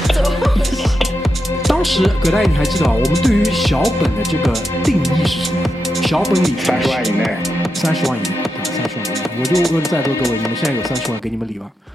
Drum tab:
HH |--x---x---x---x-|--x---x---x---x-|--x---x---x---x-|--x---x---x---x-|
SH |x-----x------x--|x-----x----x---x|x-----x------x--|x-----x----x---x|
BD |o---o---o---o---|o---o---o---o---|o---o---o---o---|o---o---o---o---|

HH |--x---x---x---x-|--x---x---x---x-|--x---x---x---x-|
SH |x-----x------x--|x-----x----x---x|x-----x------x--|
BD |o---o---o---o---|o---o---o---o---|o-o-o-o-o-o-o-o-|